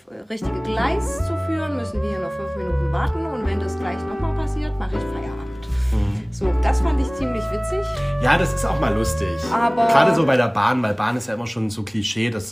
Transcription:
0.42 upright bass B1, upright piano F#3 C#4 D4 E4, flugelhorn A4
0.46 upright piano A4
0.79 upright piano F#3 C#4 D4 E4 A4
1.06 flugelhorn C#5, muted upright bass stroke
1.19 upright bass F#2, flugelhorn E5
1.58 flugelhorn D5
1.94 upright bass D2, flugelhorn C#5
2.57 flugelhorn B4
2.69 upright bass C#2
3.07 upright bass D#2, flugelhorn A4
3.41 upright bass E2, upright piano G3 B3 D4 F#4 A4, flugelhorn G4
3.79 upright piano G3 B3 D4 A4 F#5
4.07 muted upright bass stroke
4.19 upright bass G1
4.92 upright bass A1, upright piano G3 C4 D4 E4 B4
5.69 upright bass B1
6.06 upright bass A#1
6.43 upright bass B1, upright piano F#3 C#4 D4 E4 A4, flugelhorn A4
6.80 upright piano F#3 C#4 D4 E4 F#4
7.06 flugelhorn C#5, muted upright bass stroke
7.19 upright bass A1, flugelhorn E5
7.94 upright bass F#1, flugelhorn D5
8.33 flugelhorn C#5
8.69 upright bass A1
9.06 upright bass D#2
9.42 upright piano E2 G3 B3 D4 F#4 A4
9.47 flugelhorn B4
9.79 upright piano E2 G3 B3 D4 F#4 B4
10.21 flugelhorn C#5

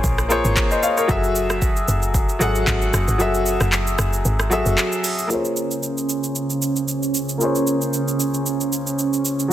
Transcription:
Already playing: grand piano A#3 F4 G#4 C5 C#5
0.04 log drum bass A#1, kick, shaker
0.18 cross-stick, shaker
0.29 grand piano A#3 F4 G#4 C5 C#5, shaker
0.45 log drum bass G#1, shaker
0.57 kick, clap, shaker
0.71 grand piano C5 D#5, shaker
0.83 grand piano C#5 F5, shaker
0.97 grand piano A#4 C#5, shaker
1.08 log drum bass F#1, grand piano F#3 F#4 G#4 A4 E5, kick, shaker
1.24 shaker
1.35 shaker
1.50 cross-stick, shaker
1.62 kick, shaker
1.77 shaker
1.88 log drum bass F#1, shaker
2.02 shaker
2.14 kick, shaker
2.29 shaker
2.39 log drum bass G#1, grand piano F#3 F#4 G#4 A4 F#5, shaker
2.55 shaker
2.67 log drum bass G#1, kick, clap, shaker
2.82 shaker
2.93 log drum bass F#1, cross-stick, shaker
3.08 log drum bass G#1, shaker
3.18 log drum bass F#1, grand piano F#3 F#4 G#4 A4 E5, shaker
3.34 shaker
3.46 shaker
3.61 log drum bass F#1, cross-stick, shaker
3.72 clap, shaker
3.87 shaker
3.99 log drum bass F#1, cross-stick, shaker
4.13 shaker
4.25 log drum bass G#1, shaker
4.40 cross-stick, shaker
4.50 grand piano F#3 F#4 G#4 A4 E5, shaker
4.66 log drum bass F#1, shaker
4.78 clap, shaker
4.92 shaker
5.04 open hi-hat, shaker
5.19 shaker
5.27 string machine C#3 C#4, grand piano A#3 F4 G#4, shaker
5.32 grand piano C5 C#5
5.45 shaker
5.57 shaker
5.71 shaker
5.83 shaker
5.98 shaker
6.09 shaker
6.24 shaker
6.36 shaker
6.50 shaker
6.62 shaker
6.76 shaker
6.88 shaker
7.03 shaker
7.15 shaker
7.29 shaker
7.38 grand piano A#3 F4 G#4, shaker
7.42 grand piano C5 C#5
7.55 shaker
7.67 shaker
7.82 shaker
7.93 shaker
8.08 shaker
8.20 shaker
8.34 shaker
8.46 shaker
8.61 shaker
8.73 shaker
8.87 shaker
8.99 shaker
9.13 shaker
9.25 shaker
9.40 shaker
9.48 grand piano F#3

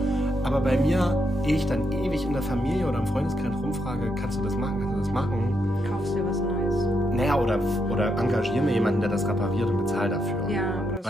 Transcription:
Already playing: synth drone G1 G2, ambient pad B3 D4 C#5, singing bowl D4
3.22 ambient pad G3
3.84 ambient pad F4
4.06 ambient pad A#4

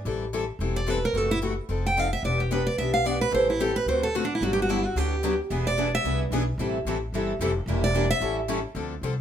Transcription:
0.05 upright bass A1, steel-string acoustic guitar E3 G3 C4 E4 A4
0.33 steel-string acoustic guitar E3 G3 C4 E4 A4
0.59 upright bass E1, steel-string acoustic guitar E3 G3 C4 E4 A4
0.76 steel-string acoustic guitar D5
0.87 steel-string acoustic guitar E3 G3 C4 E4 A4 B4
1.05 steel-string acoustic guitar A#4
1.13 upright bass F#1, steel-string acoustic guitar C3 E3 A3 E4 F#4
1.17 steel-string acoustic guitar A4
1.31 steel-string acoustic guitar E4
1.42 steel-string acoustic guitar C3 E3 A3 E4 F#4
1.69 upright bass F1, steel-string acoustic guitar F3 C4 D#4 A4
1.86 steel-string acoustic guitar G5
1.97 steel-string acoustic guitar F3 C4 D#4 A4 F5
2.13 steel-string acoustic guitar E5
2.23 upright bass E1, steel-string acoustic guitar E3 B3 D4 G4 D5
2.40 steel-string acoustic guitar G4
2.51 steel-string acoustic guitar E3 B3 D4 G4 B4
2.67 steel-string acoustic guitar D5
2.77 upright bass B1, steel-string acoustic guitar E3 B3 D4 G4 E5
2.94 steel-string acoustic guitar F5
3.04 steel-string acoustic guitar E3 B3 D4 G4 D5
3.21 steel-string acoustic guitar B4
3.31 upright bass A1, steel-string acoustic guitar E3 G3 C4 E4 A4 C5
3.50 steel-string acoustic guitar E4
3.60 steel-string acoustic guitar E3 G3 C4 E4 G4 A4
3.76 steel-string acoustic guitar B4
3.86 upright bass D2, steel-string acoustic guitar D3 A3 C4 F#4 A4 C5
4.03 steel-string acoustic guitar A4
4.15 steel-string acoustic guitar D3 A3 C4 F#4 A4
4.25 steel-string acoustic guitar D4
4.35 steel-string acoustic guitar E4
4.41 upright bass G1, steel-string acoustic guitar D3 F#3 B3 D4 F#4 G4
4.53 steel-string acoustic guitar G4
4.62 steel-string acoustic guitar F#4
4.69 steel-string acoustic guitar D3 F#3 B3 D4 E4 G4
4.85 steel-string acoustic guitar F#4
4.95 upright bass D2, steel-string acoustic guitar D3 F#3 B3 D4 G4
5.23 steel-string acoustic guitar D3 F#3 B3 D4 G4
5.50 upright bass E1, steel-string acoustic guitar E3 B3 D4 G#4 B4
5.67 steel-string acoustic guitar D5
5.77 steel-string acoustic guitar E3 B3 D4 G#4 B4
5.95 steel-string acoustic guitar E5
6.04 upright bass C2, steel-string acoustic guitar E3 B3 D4 G#4 B4
6.31 upright bass B1, steel-string acoustic guitar E3 B3 D4 G#4 B4
6.58 upright bass A1, steel-string acoustic guitar E3 G3 C4 E4 A4
6.85 upright bass A1, steel-string acoustic guitar E3 G3 C4 E4 A4
7.12 upright bass G1, steel-string acoustic guitar E3 G3 C4 E4 A4
7.39 upright bass F1, steel-string acoustic guitar E3 G3 C4 E4 A4
7.66 upright bass E1, steel-string acoustic guitar E3 G3 A#3 D4 E4 G4 A#4
7.84 steel-string acoustic guitar D5
7.95 steel-string acoustic guitar E3 G3 A#3 D4 E4 G4 A#4
8.11 steel-string acoustic guitar E5
8.20 upright bass A1, steel-string acoustic guitar E3 G3 C#4 E4 A4
8.48 steel-string acoustic guitar E3 G3 C#4 E4 A4
8.75 upright bass D2, steel-string acoustic guitar D3 F3 C4 D4 A4
9.01 upright bass C2, steel-string acoustic guitar D3 F3 C4 D4 A4

